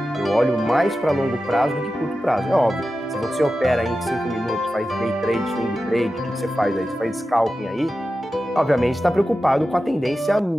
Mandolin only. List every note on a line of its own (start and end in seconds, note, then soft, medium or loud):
0.00 0.13 F5 medium
0.15 0.23 E5 medium
0.25 0.53 D5 loud
0.58 0.66 C5 medium
0.69 0.87 B4 medium
0.91 0.96 A4 medium
1.09 1.41 D5 medium
1.44 1.50 C5 soft
1.51 1.90 B4 medium
2.37 2.67 G5 medium
2.70 2.79 E5 medium
2.82 3.11 D5 medium
3.14 3.22 C5 medium
3.23 3.42 D5 loud
3.45 3.63 E5 medium
3.64 3.85 F5 loud
3.86 4.06 A5 medium
4.07 4.27 G5 medium
4.30 4.48 F5 medium
4.48 4.78 C5 loud
4.90 5.20 D5 medium
5.23 5.32 C5 medium
5.34 5.54 A4 medium
5.55 5.76 G4 medium
5.76 5.82 A4 medium
5.98 6.17 B4 medium
6.17 6.23 C5 medium
6.25 6.30 C5 soft
6.31 6.39 C5 soft
6.41 6.46 C5 soft
6.47 6.54 C5 soft
6.55 6.62 C5 soft
6.63 6.70 C5 medium
6.71 6.78 C5 soft
6.79 6.85 C5 soft
6.87 6.93 C5 soft
7.46 7.78 B4 medium
7.78 7.83 A4 medium
7.88 8.20 G4 medium
8.23 8.27 A4 medium
8.32 8.53 B4 medium
8.56 8.74 A4 medium
8.78 9.16 B4 medium
10.05 10.34 D5 loud